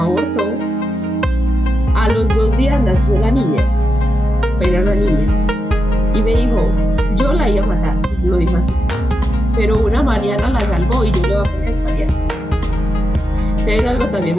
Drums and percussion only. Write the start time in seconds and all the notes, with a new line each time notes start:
8.04 kick, closed hi-hat
8.47 closed hi-hat
8.68 kick, closed hi-hat
8.90 clap, closed hi-hat
9.11 kick, closed hi-hat
9.22 cross-stick, closed hi-hat
9.32 closed hi-hat
9.75 kick, closed hi-hat
10.17 closed hi-hat
10.38 kick, open hi-hat
10.60 clap, closed hi-hat
10.81 closed hi-hat
10.92 cross-stick, closed hi-hat
11.02 closed hi-hat
11.14 cross-stick
11.45 kick, closed hi-hat
11.88 closed hi-hat
12.09 kick, closed hi-hat
12.30 clap, closed hi-hat
12.51 kick, closed hi-hat
12.62 cross-stick, closed hi-hat
12.72 closed hi-hat
13.15 kick, closed hi-hat
13.58 closed hi-hat
13.79 kick, closed hi-hat
13.86 closed hi-hat
13.93 closed hi-hat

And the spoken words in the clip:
abortó. A los dos días nació la niña, era una niña, y me dijo, yo la iba a matar, lo dijo así, pero una Mariana la salvó y yo le voy a poner Mariana. Entonces algo también